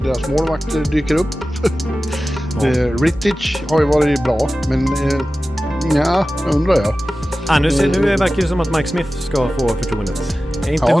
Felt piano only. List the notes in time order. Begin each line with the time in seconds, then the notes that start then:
Already playing: A#3
0.00 G4 A4
0.67 A#3 G4
0.75 A4
1.85 A#3
1.89 G4 A4
2.55 A#3 G4
2.63 A4
3.73 D4
3.78 E4 C5
4.45 D4
4.49 E4
4.53 C5
5.63 D4 E4
5.70 C5
6.34 D4 E4
6.42 C5
7.52 C4 D4
7.60 A#4
8.23 C4 D4
8.30 A#4
9.41 C4 D4
9.49 A#4
10.12 C4 D4
10.20 A#4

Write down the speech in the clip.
deras målvakter dyker upp. Ja. eh, Rittich har ju varit bra, men eh, ja, jag undrar jag. Ah, nu, ser, nu Eh, verkar det som att Mike Smith ska få förtroendet. Jag är inte Ja,